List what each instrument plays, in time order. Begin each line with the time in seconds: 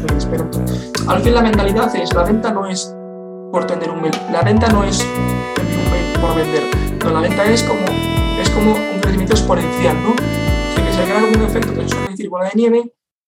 Already playing: tine electric piano A3 A4 C#5 D5 E5
0.08 tuba B1, tine electric piano B3 F#4 A4 D5, finger snap, kick, cross-stick, shaker
0.38 shaker
0.53 tuba B1, shaker
0.67 shaker
0.95 tuba A1, finger snap, cross-stick, shaker
1.11 shaker
1.23 tine electric piano B3 F#4 A4 D5, kick, shaker
1.53 tuba B1, tine electric piano B5, finger snap, kick, cross-stick, shaker
1.68 tine electric piano F#5 A5, shaker
1.82 tine electric piano D5 F#5, shaker
1.97 tine electric piano B4 D5
2.10 tuba F#1, tine electric piano F#3 F#4 B4 E5, finger snap, kick, cross-stick, shaker
2.26 shaker
3.54 tine electric piano F#3 F#4 A#4 E5
3.62 tine electric piano B4
3.84 tine electric piano A5
3.99 tine electric piano G5
4.13 tine electric piano F#5, snare
4.28 tine electric piano F#5 A5
4.42 tine electric piano E5, mid tom
4.57 tine electric piano B5, floor tom
4.69 tuba B1, tine electric piano B3 F#4 A4 D5, finger snap, kick, cross-stick, shaker
4.99 tenor saxophone B3, shaker
5.15 tuba B1, shaker
5.29 shaker
5.56 tuba A1, tenor saxophone D4, finger snap, cross-stick, shaker
5.72 shaker
5.85 tine electric piano B3 F#4 A4 D5, kick, shaker
6.15 tuba B1, tenor saxophone E4, finger snap, kick, cross-stick, shaker
6.30 shaker
6.44 tenor saxophone F#4, shaker
6.72 tuba G1, finger snap, kick, cross-stick, shaker
6.87 shaker
7.00 tuba A1, tine electric piano A3 A4 D5 E5, finger snap, cross-stick, shaker
7.30 tenor saxophone D4, shaker
7.45 tuba A1, shaker
7.59 shaker
7.87 tuba E1, tenor saxophone E4, finger snap, cross-stick, shaker
8.03 shaker
8.16 tine electric piano A3 A4 D5 E5, kick, shaker
8.46 tuba A1, tenor saxophone D4, finger snap, kick, cross-stick, shaker
8.61 shaker
8.74 tenor saxophone D4, shaker
9.03 tuba A1, finger snap, kick, cross-stick, shaker
9.18 shaker
9.31 tuba B1, tine electric piano B3 F#4 A4 D5, finger snap, kick, cross-stick, shaker
9.61 tenor saxophone B3, shaker
9.76 tuba B1, shaker
9.90 shaker
10.18 tuba A1, tenor saxophone D4, finger snap, cross-stick, shaker
10.34 shaker
10.46 tine electric piano B3 F#4 A4 D5, kick, shaker
10.76 tuba B1, tenor saxophone E4, finger snap, kick, cross-stick, shaker
10.92 shaker
11.05 tenor saxophone F#4, shaker
11.33 tuba F#1, tine electric piano F#3 F#4 B4 E5, finger snap, kick, cross-stick, shaker
11.49 shaker
11.62 finger snap, cross-stick, shaker
11.91 tenor saxophone B3, finger snap, cross-stick, shaker